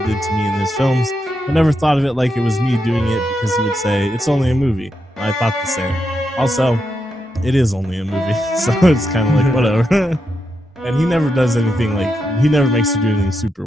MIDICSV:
0, 0, Header, 1, 4, 480
1, 0, Start_track
1, 0, Tempo, 486618
1, 53, Time_signature, 6, 3, 24, 8
1, 13295, End_track
2, 0, Start_track
2, 0, Title_t, "Kamancheh"
2, 0, Program_c, 0, 110
2, 45, Note_on_c, 0, 69, 111
2, 507, Note_off_c, 0, 69, 0
2, 513, Note_on_c, 0, 69, 105
2, 759, Note_on_c, 0, 67, 95
2, 774, Note_off_c, 0, 69, 0
2, 1248, Note_on_c, 0, 66, 80
2, 1262, Note_off_c, 0, 67, 0
2, 1491, Note_off_c, 0, 66, 0
2, 2225, Note_on_c, 0, 67, 91
2, 2716, Note_on_c, 0, 69, 96
2, 2731, Note_off_c, 0, 67, 0
2, 2870, Note_off_c, 0, 69, 0
2, 2876, Note_on_c, 0, 73, 75
2, 2960, Note_on_c, 0, 71, 113
2, 2975, Note_off_c, 0, 73, 0
2, 3428, Note_off_c, 0, 71, 0
2, 3440, Note_on_c, 0, 71, 107
2, 3674, Note_on_c, 0, 69, 92
2, 3689, Note_off_c, 0, 71, 0
2, 4142, Note_on_c, 0, 67, 76
2, 4157, Note_off_c, 0, 69, 0
2, 4379, Note_off_c, 0, 67, 0
2, 5112, Note_on_c, 0, 74, 98
2, 5603, Note_on_c, 0, 73, 93
2, 5618, Note_off_c, 0, 74, 0
2, 5829, Note_off_c, 0, 73, 0
2, 5840, Note_on_c, 0, 73, 93
2, 6323, Note_on_c, 0, 71, 92
2, 6338, Note_off_c, 0, 73, 0
2, 6569, Note_on_c, 0, 69, 77
2, 6584, Note_off_c, 0, 71, 0
2, 7092, Note_off_c, 0, 69, 0
2, 7996, Note_on_c, 0, 64, 105
2, 8476, Note_on_c, 0, 67, 107
2, 8491, Note_off_c, 0, 64, 0
2, 8711, Note_on_c, 0, 62, 91
2, 8726, Note_off_c, 0, 67, 0
2, 9903, Note_off_c, 0, 62, 0
2, 10625, Note_on_c, 0, 59, 82
2, 10976, Note_on_c, 0, 61, 76
2, 10991, Note_off_c, 0, 59, 0
2, 11100, Note_on_c, 0, 62, 75
2, 11115, Note_off_c, 0, 61, 0
2, 11208, Note_on_c, 0, 61, 78
2, 11223, Note_off_c, 0, 62, 0
2, 11408, Note_on_c, 0, 62, 83
2, 11423, Note_off_c, 0, 61, 0
2, 11509, Note_on_c, 0, 59, 72
2, 11524, Note_off_c, 0, 62, 0
2, 11626, Note_on_c, 0, 61, 84
2, 11640, Note_off_c, 0, 59, 0
2, 11743, Note_on_c, 0, 62, 79
2, 11757, Note_off_c, 0, 61, 0
2, 11797, Note_off_c, 0, 62, 0
2, 11803, Note_on_c, 0, 64, 101
2, 12045, Note_on_c, 0, 62, 102
2, 12060, Note_off_c, 0, 64, 0
2, 13295, Note_off_c, 0, 62, 0
2, 13295, End_track
3, 0, Start_track
3, 0, Title_t, "Cello"
3, 0, Program_c, 1, 42
3, 5097, Note_on_c, 1, 62, 95
3, 5583, Note_on_c, 1, 61, 85
3, 5598, Note_off_c, 1, 62, 0
3, 5813, Note_off_c, 1, 61, 0
3, 5819, Note_on_c, 1, 61, 84
3, 6298, Note_on_c, 1, 59, 73
3, 6313, Note_off_c, 1, 61, 0
3, 6539, Note_on_c, 1, 57, 74
3, 6554, Note_off_c, 1, 59, 0
3, 7077, Note_off_c, 1, 57, 0
3, 7967, Note_on_c, 1, 52, 83
3, 8460, Note_on_c, 1, 55, 90
3, 8475, Note_off_c, 1, 52, 0
3, 8702, Note_on_c, 1, 50, 77
3, 8717, Note_off_c, 1, 55, 0
3, 9898, Note_off_c, 1, 50, 0
3, 13295, End_track
4, 0, Start_track
4, 0, Title_t, "Tombak"
4, 47, Note_on_c, 9, 64, 81
4, 146, Note_off_c, 9, 64, 0
4, 292, Note_on_c, 9, 62, 26
4, 391, Note_off_c, 9, 62, 0
4, 529, Note_on_c, 9, 63, 75
4, 627, Note_off_c, 9, 63, 0
4, 768, Note_on_c, 9, 63, 70
4, 866, Note_off_c, 9, 63, 0
4, 1249, Note_on_c, 9, 63, 75
4, 1348, Note_off_c, 9, 63, 0
4, 1372, Note_on_c, 9, 62, 28
4, 1471, Note_off_c, 9, 62, 0
4, 1489, Note_on_c, 9, 64, 91
4, 1588, Note_off_c, 9, 64, 0
4, 1732, Note_on_c, 9, 62, 26
4, 1831, Note_off_c, 9, 62, 0
4, 1970, Note_on_c, 9, 63, 70
4, 2069, Note_off_c, 9, 63, 0
4, 2208, Note_on_c, 9, 63, 68
4, 2307, Note_off_c, 9, 63, 0
4, 2694, Note_on_c, 9, 63, 73
4, 2793, Note_off_c, 9, 63, 0
4, 2812, Note_on_c, 9, 62, 25
4, 2910, Note_off_c, 9, 62, 0
4, 2931, Note_on_c, 9, 64, 83
4, 3030, Note_off_c, 9, 64, 0
4, 3168, Note_on_c, 9, 62, 26
4, 3266, Note_off_c, 9, 62, 0
4, 3408, Note_on_c, 9, 63, 73
4, 3506, Note_off_c, 9, 63, 0
4, 3642, Note_on_c, 9, 63, 72
4, 3740, Note_off_c, 9, 63, 0
4, 3889, Note_on_c, 9, 63, 55
4, 3987, Note_off_c, 9, 63, 0
4, 4008, Note_on_c, 9, 62, 63
4, 4106, Note_off_c, 9, 62, 0
4, 4129, Note_on_c, 9, 63, 81
4, 4227, Note_off_c, 9, 63, 0
4, 4249, Note_on_c, 9, 62, 84
4, 4347, Note_off_c, 9, 62, 0
4, 4371, Note_on_c, 9, 64, 92
4, 4469, Note_off_c, 9, 64, 0
4, 4614, Note_on_c, 9, 62, 26
4, 4713, Note_off_c, 9, 62, 0
4, 4854, Note_on_c, 9, 63, 78
4, 4952, Note_off_c, 9, 63, 0
4, 5094, Note_on_c, 9, 63, 77
4, 5193, Note_off_c, 9, 63, 0
4, 5571, Note_on_c, 9, 63, 71
4, 5670, Note_off_c, 9, 63, 0
4, 5701, Note_on_c, 9, 62, 29
4, 5800, Note_off_c, 9, 62, 0
4, 5816, Note_on_c, 9, 64, 94
4, 5914, Note_off_c, 9, 64, 0
4, 6058, Note_on_c, 9, 62, 29
4, 6157, Note_off_c, 9, 62, 0
4, 6297, Note_on_c, 9, 63, 77
4, 6395, Note_off_c, 9, 63, 0
4, 6537, Note_on_c, 9, 63, 70
4, 6636, Note_off_c, 9, 63, 0
4, 7016, Note_on_c, 9, 63, 79
4, 7115, Note_off_c, 9, 63, 0
4, 7137, Note_on_c, 9, 62, 24
4, 7236, Note_off_c, 9, 62, 0
4, 7254, Note_on_c, 9, 64, 93
4, 7352, Note_off_c, 9, 64, 0
4, 7499, Note_on_c, 9, 62, 26
4, 7597, Note_off_c, 9, 62, 0
4, 7736, Note_on_c, 9, 63, 84
4, 7835, Note_off_c, 9, 63, 0
4, 7974, Note_on_c, 9, 63, 81
4, 8073, Note_off_c, 9, 63, 0
4, 8572, Note_on_c, 9, 62, 29
4, 8670, Note_off_c, 9, 62, 0
4, 8693, Note_on_c, 9, 64, 86
4, 8791, Note_off_c, 9, 64, 0
4, 8930, Note_on_c, 9, 62, 34
4, 9029, Note_off_c, 9, 62, 0
4, 9168, Note_on_c, 9, 63, 84
4, 9266, Note_off_c, 9, 63, 0
4, 9404, Note_on_c, 9, 63, 83
4, 9502, Note_off_c, 9, 63, 0
4, 9644, Note_on_c, 9, 63, 55
4, 9742, Note_off_c, 9, 63, 0
4, 9765, Note_on_c, 9, 62, 67
4, 9864, Note_off_c, 9, 62, 0
4, 9885, Note_on_c, 9, 63, 80
4, 9983, Note_off_c, 9, 63, 0
4, 10008, Note_on_c, 9, 62, 96
4, 10106, Note_off_c, 9, 62, 0
4, 10128, Note_on_c, 9, 64, 72
4, 10227, Note_off_c, 9, 64, 0
4, 10613, Note_on_c, 9, 63, 66
4, 10711, Note_off_c, 9, 63, 0
4, 10851, Note_on_c, 9, 63, 68
4, 10950, Note_off_c, 9, 63, 0
4, 11091, Note_on_c, 9, 62, 26
4, 11190, Note_off_c, 9, 62, 0
4, 11327, Note_on_c, 9, 63, 62
4, 11426, Note_off_c, 9, 63, 0
4, 11453, Note_on_c, 9, 62, 26
4, 11551, Note_off_c, 9, 62, 0
4, 11569, Note_on_c, 9, 64, 70
4, 11667, Note_off_c, 9, 64, 0
4, 12048, Note_on_c, 9, 63, 69
4, 12146, Note_off_c, 9, 63, 0
4, 12289, Note_on_c, 9, 63, 63
4, 12388, Note_off_c, 9, 63, 0
4, 12531, Note_on_c, 9, 62, 24
4, 12629, Note_off_c, 9, 62, 0
4, 12765, Note_on_c, 9, 63, 71
4, 12863, Note_off_c, 9, 63, 0
4, 12891, Note_on_c, 9, 62, 25
4, 12990, Note_off_c, 9, 62, 0
4, 13004, Note_on_c, 9, 64, 92
4, 13103, Note_off_c, 9, 64, 0
4, 13295, End_track
0, 0, End_of_file